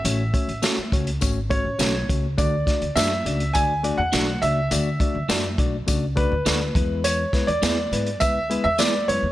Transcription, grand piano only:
\new Staff \with { instrumentName = "Grand piano" } { \time 4/4 \key d \lydian \tempo 4 = 103 e''4. r4 cis''4 r8 | d''4 e''4 gis''8. fis''8. e''8~ | e''4. r4 b'4. | cis''8. d''4~ d''16 e''8. e''16 d''8 cis''8 | }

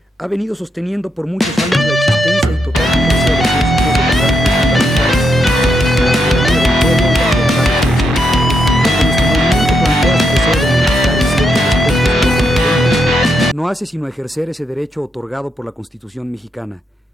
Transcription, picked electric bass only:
\new Staff \with { instrumentName = "Picked electric bass" } { \clef bass \time 4/4 \key e \minor \tempo 4 = 89 r1 | e,,16 e,,16 e,,16 e,,16 g,,16 e,,16 e,,16 e,,16 e,,16 e,,16 g,,16 e,,16 e,,16 a,,16 e,,8 | c,16 e,,16 e,,16 e,,16 g,,16 e,,16 e,,16 e,,16 e,,16 e,,16 a,,16 e,,16 e,,16 e,,16 e,,16 e,,16 | e,,16 e,,16 e,,16 e,,16 g,,16 e,,16 e,,16 e,,16 e,,16 e,,16 g,,16 e,,16 e,,16 a,,16 e,,8 |
c,16 e,,16 e,,16 e,,16 g,,16 e,,16 e,,16 e,,16 e,,16 e,,16 a,,16 e,,16 e,,16 e,,16 e,,16 e,,16 | }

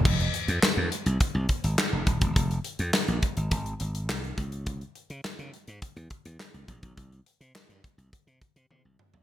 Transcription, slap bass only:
\new Staff \with { instrumentName = "Slap bass" } { \clef bass \time 4/4 \key c \minor \tempo 4 = 104 f,,8 r16 f,16 r16 f,16 r16 c,16 r16 c,16 r16 aes,,16 r16 f,,16 ees,,16 e,,16 | f,,8 r16 f,16 r16 bes,,16 r16 aes,,16 aes,,8 aes,,8 c,8 des,8~ | des,8 r16 des16 r16 des16 r16 aes,16 r16 fes,16 r16 fes,16 r16 des,16 bes,,16 ces,16 | c,8 r16 c16 r16 g,16 r16 c,16 r16 c16 r16 c16 c16 c,16 r16 b,,16 | }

